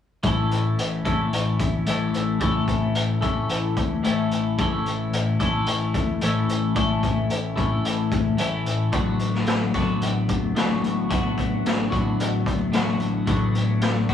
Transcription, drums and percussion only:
0.23 kick loud
0.23 closed hi-hat medium
0.51 closed hi-hat medium
0.79 closed hi-hat medium
1.05 kick medium
1.05 closed hi-hat medium
1.33 closed hi-hat medium
1.59 kick medium
1.59 closed hi-hat medium
1.86 closed hi-hat medium
2.14 closed hi-hat medium
2.40 kick loud
2.40 closed hi-hat medium
2.68 kick medium
2.68 closed hi-hat medium
2.95 closed hi-hat medium
3.22 kick medium
3.22 closed hi-hat soft
3.49 closed hi-hat medium
3.77 kick medium
3.77 closed hi-hat medium
4.04 closed hi-hat medium
4.31 closed hi-hat medium
4.58 kick medium
4.58 closed hi-hat medium
4.86 closed hi-hat medium
5.13 closed hi-hat medium
5.40 kick medium
5.40 closed hi-hat medium
5.66 closed hi-hat medium
5.94 kick medium
5.94 closed hi-hat medium
6.21 closed hi-hat medium
6.49 closed hi-hat medium
6.76 kick loud
6.76 closed hi-hat medium
7.03 kick medium
7.03 closed hi-hat medium
7.30 closed hi-hat medium
7.57 kick medium
7.57 closed hi-hat medium
7.85 closed hi-hat medium
8.12 kick medium
8.12 closed hi-hat medium
8.38 closed hi-hat medium
8.66 closed hi-hat medium
8.92 kick loud
8.92 closed hi-hat medium
9.19 closed hi-hat medium
9.34 snare soft
9.46 snare loud
9.46 closed hi-hat medium
9.74 kick medium
9.74 snare soft
9.74 closed hi-hat medium
10.02 closed hi-hat medium
10.29 kick medium
10.29 closed hi-hat medium
10.56 snare loud
10.56 closed hi-hat medium
10.84 closed hi-hat medium
11.11 kick loud
11.11 closed hi-hat medium
11.38 kick medium
11.38 closed hi-hat medium
11.66 snare loud
11.66 closed hi-hat medium
11.92 kick medium
11.92 closed hi-hat medium
12.20 closed hi-hat medium
12.46 kick medium
12.46 closed hi-hat medium
12.73 snare loud
12.73 closed hi-hat medium
13.00 closed hi-hat medium
13.27 kick loud
13.27 closed hi-hat medium
13.55 closed hi-hat medium
13.81 snare loud
13.81 closed hi-hat medium
14.09 kick medium
14.09 closed hi-hat medium

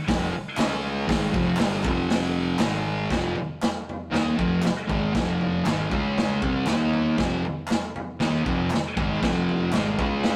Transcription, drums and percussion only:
0.08 kick loud
0.08 snare loud
0.08 open hi-hat medium
0.57 snare loud
0.57 clap medium
0.57 open hi-hat medium
1.09 kick loud
1.09 snare loud
1.09 open hi-hat medium
1.34 kick loud
1.56 snare loud
1.56 clap medium
1.56 open hi-hat medium
1.83 kick loud
1.83 clap medium
2.10 snare loud
2.10 open hi-hat medium
2.59 snare loud
2.59 clap medium
2.59 open hi-hat medium
3.11 kick medium
3.11 snare loud
3.11 floor tom medium
3.36 floor tom medium
3.62 snare loud
3.62 clap medium
3.62 floor tom medium
3.89 floor tom medium
4.14 snare loud
4.14 floor tom medium
4.39 kick medium
4.39 floor tom medium
4.62 snare loud
4.62 clap medium
4.62 floor tom medium
4.89 kick loud
4.89 floor tom medium
5.15 kick loud
5.15 snare loud
5.15 floor tom medium
5.41 floor tom medium
5.66 snare loud
5.66 clap loud
5.66 floor tom medium
5.91 kick loud
5.91 floor tom medium
6.18 snare loud
6.18 floor tom medium
6.42 kick loud
6.42 floor tom medium
6.66 snare loud
6.66 clap medium
6.66 floor tom medium
6.93 floor tom medium
7.18 kick medium
7.18 snare loud
7.18 floor tom medium
7.45 floor tom medium
7.67 snare loud
7.67 clap medium
7.67 floor tom medium
7.96 floor tom medium
8.20 snare loud
8.20 floor tom medium
8.46 kick loud
8.46 floor tom medium
8.70 clap medium
8.70 floor tom medium
8.74 snare medium
8.97 kick loud
8.97 floor tom medium
9.23 kick loud
9.23 snare loud
9.23 floor tom medium
9.49 floor tom medium
9.72 snare loud
9.72 clap medium
9.72 floor tom medium
9.99 kick loud
9.99 floor tom medium
10.24 snare loud
10.24 floor tom medium

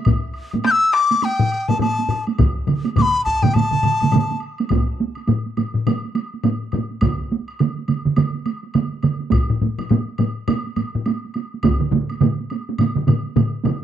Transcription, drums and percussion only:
0.05 taiko medium
0.05 taiko low-mid medium
0.05 taiko high medium
0.05 high woodblock soft
0.34 high woodblock soft
0.51 taiko low-mid medium
0.51 taiko high soft
0.51 high woodblock soft
0.64 taiko rim medium
0.64 taiko high medium
0.64 high woodblock soft
0.93 taiko rim medium
0.93 high woodblock soft
1.11 taiko high soft
1.11 high woodblock soft
1.22 taiko high medium
1.22 high woodblock medium
1.40 taiko low-mid medium
1.52 high woodblock soft
1.69 taiko low-mid medium
1.69 taiko high soft
1.69 high woodblock soft
1.80 taiko low-mid medium
1.80 taiko high medium
1.80 high woodblock soft
1.99 taiko high soft
2.09 taiko low-mid medium
2.09 high woodblock soft
2.27 taiko high soft
2.27 high woodblock soft
2.39 taiko medium
2.39 taiko low-mid medium
2.39 taiko mid medium
2.39 taiko high medium
2.39 high woodblock soft
2.67 taiko low-mid medium
2.67 taiko mid medium
2.67 high woodblock soft
2.85 taiko high soft
2.85 high woodblock soft
2.96 taiko medium
2.96 taiko low-mid medium
2.96 taiko mid medium
2.96 taiko high medium
2.96 high woodblock soft
3.25 taiko medium
3.25 high woodblock soft
3.42 taiko low-mid medium
3.42 taiko mid medium
3.42 taiko high soft
3.42 high woodblock soft
3.54 taiko low-mid medium
3.54 taiko mid medium
3.54 taiko high medium
3.54 high woodblock medium
3.71 taiko low-mid medium
3.71 taiko mid medium
3.83 taiko low-mid medium
3.83 taiko mid medium
3.83 high woodblock soft
4.00 taiko low-mid medium
4.00 taiko mid medium
4.00 taiko high soft
4.00 high woodblock soft
4.12 taiko low-mid medium
4.12 taiko mid loud
4.12 taiko high medium
4.12 high woodblock soft
4.31 taiko high soft
4.40 high woodblock soft
4.58 taiko high medium
4.58 high woodblock soft
4.69 taiko loud
4.69 taiko low-mid medium
4.69 taiko high medium
4.69 high woodblock soft
4.89 taiko high soft
5.00 taiko high medium
5.15 taiko high soft
5.15 high woodblock soft
5.27 taiko low-mid medium
5.27 taiko high medium
5.27 high woodblock soft
5.46 taiko high soft
5.57 taiko low-mid medium
5.57 taiko high medium
5.57 high woodblock soft
5.75 taiko low-mid medium
5.87 taiko low-mid loud
5.87 taiko high medium
5.87 high woodblock medium
6.04 taiko high soft
6.15 taiko high medium
6.15 high woodblock soft
6.34 taiko high soft
6.44 taiko low-mid medium
6.44 taiko high medium
6.44 high woodblock soft
6.63 taiko high soft
6.72 taiko low-mid medium
6.72 taiko high medium
6.72 high woodblock soft
6.91 taiko high soft
7.01 taiko loud
7.01 taiko mid loud
7.01 taiko high medium
7.01 high woodblock medium
7.20 taiko high soft
7.32 taiko high medium
7.48 high woodblock soft
7.59 taiko mid medium
7.59 taiko high medium
7.59 high woodblock soft
7.78 taiko high soft
7.88 taiko mid medium
7.88 taiko high medium
7.88 high woodblock soft
8.05 taiko mid medium
8.16 taiko mid loud
8.16 taiko high medium
8.16 high woodblock medium
8.34 taiko high soft
8.46 taiko high medium
8.46 high woodblock soft
8.64 taiko high soft
8.74 taiko mid loud
8.74 taiko high medium
8.74 high woodblock soft
8.93 taiko high soft
9.03 taiko mid medium
9.03 taiko high medium
9.03 high woodblock soft
9.20 taiko high soft
9.31 taiko medium
9.31 taiko low-mid medium
9.31 taiko high medium
9.31 high woodblock medium
9.50 taiko low-mid medium
9.50 taiko high soft
9.62 taiko low-mid medium
9.62 taiko high medium
9.78 taiko low-mid medium
9.78 taiko high soft
9.78 high woodblock soft
9.89 taiko low-mid medium
9.89 taiko high medium
9.89 high woodblock soft
10.08 taiko high soft
10.18 taiko low-mid medium
10.18 taiko high medium
10.18 high woodblock soft
10.48 taiko low-mid loud
10.48 taiko high medium
10.48 high woodblock medium
10.65 taiko high soft
10.76 taiko low-mid medium
10.76 taiko high soft
10.76 high woodblock soft
10.95 taiko low-mid medium
10.95 taiko high soft
11.06 taiko high medium
11.06 high woodblock soft
11.25 taiko high soft
11.34 taiko high medium
11.34 high woodblock soft
11.54 taiko high soft
11.63 taiko loud
11.63 taiko low-mid medium
11.63 taiko mid medium
11.63 taiko high medium
11.63 high woodblock medium
11.80 taiko low-mid medium
11.80 taiko mid medium
11.80 taiko high soft
11.91 taiko low-mid medium
11.91 taiko mid loud
11.91 taiko high medium
12.09 taiko high soft
12.09 high woodblock soft
12.21 taiko low-mid loud
12.21 taiko mid medium
12.21 taiko high medium
12.21 high woodblock soft
12.40 taiko high soft
12.50 taiko high medium
12.50 high woodblock soft
12.69 taiko high medium
12.78 taiko low-mid medium
12.78 taiko mid medium
12.78 taiko high medium
12.78 high woodblock medium
12.96 taiko low-mid medium
12.96 taiko mid medium
12.96 taiko high soft
13.07 taiko low-mid medium
13.07 taiko mid loud
13.07 taiko high medium
13.07 high woodblock soft
13.27 taiko high soft
13.36 taiko low-mid loud
13.36 taiko mid loud
13.36 taiko high medium
13.36 high woodblock soft
13.53 taiko high soft
13.64 taiko low-mid loud
13.64 taiko mid medium
13.64 taiko high medium
13.64 high woodblock soft

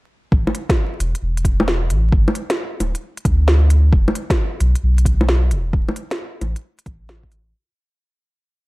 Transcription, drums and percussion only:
0.32 kick loud
0.47 low bongo medium
0.55 closed hi-hat medium
0.69 kick loud
0.69 snare loud
0.69 closed hi-hat soft
1.00 closed hi-hat medium
1.15 closed hi-hat soft
1.37 closed hi-hat soft
1.45 kick medium
1.45 closed hi-hat medium
1.60 low bongo medium
1.68 snare loud
1.90 closed hi-hat medium
2.12 kick loud
2.28 low bongo medium
2.35 closed hi-hat medium
2.50 snare loud
2.50 closed hi-hat soft
2.80 closed hi-hat medium
2.80 low bongo soft
2.95 closed hi-hat soft
3.17 closed hi-hat soft
3.25 kick loud
3.25 closed hi-hat medium
3.48 snare loud
3.70 closed hi-hat medium
3.93 kick loud
4.08 low bongo medium
4.15 closed hi-hat medium
4.30 kick loud
4.30 snare loud
4.30 closed hi-hat soft
4.60 closed hi-hat medium
4.75 closed hi-hat soft
4.98 closed hi-hat soft
5.05 kick medium
5.05 closed hi-hat medium
5.21 low bongo medium
5.29 snare loud
5.51 closed hi-hat medium
5.73 kick loud
5.89 low bongo medium
5.96 closed hi-hat medium
6.11 snare loud
6.11 closed hi-hat soft
6.41 closed hi-hat medium
6.41 low bongo soft
6.56 closed hi-hat soft
6.79 closed hi-hat soft
6.86 kick loud
6.86 closed hi-hat medium
7.09 snare loud
7.23 kick medium
7.32 closed hi-hat medium

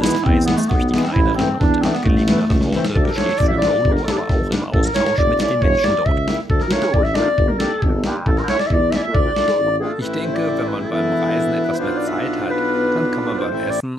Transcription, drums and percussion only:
0.04 snare loud
0.15 snare medium
0.26 kick medium
0.48 snare medium
0.60 snare soft
0.71 kick medium
0.71 snare soft
0.94 snare medium
1.05 snare medium
1.16 kick medium
1.39 snare medium
1.61 kick medium
1.61 snare soft
1.83 snare medium
1.95 snare medium
2.06 kick medium
2.17 snare soft
2.28 snare medium
2.39 snare soft
2.50 kick medium
2.50 snare medium
2.61 snare soft
2.73 snare medium
2.85 snare medium
2.95 kick medium
3.07 snare soft
3.18 snare medium
3.29 snare medium
3.40 kick medium
3.62 snare medium
3.74 snare soft
3.85 kick medium
3.97 snare soft
4.08 snare medium
4.29 kick medium
4.29 snare soft
4.52 snare medium
4.74 kick medium
4.85 snare soft
4.96 snare medium
5.06 snare medium
5.18 kick medium
5.40 snare medium
5.62 kick medium
5.73 snare soft
5.84 snare medium
6.06 kick medium
6.28 snare medium
6.39 snare soft
6.50 kick medium
6.60 snare soft
6.71 snare medium
6.82 snare medium
6.94 kick medium
7.05 snare soft
7.15 snare medium
7.38 kick medium
7.60 snare medium
7.82 kick medium
8.04 snare medium
8.26 kick medium
8.37 snare soft
8.48 snare medium
8.59 snare medium
8.70 kick medium
8.92 snare medium
9.15 kick medium
9.36 snare medium
9.48 snare medium

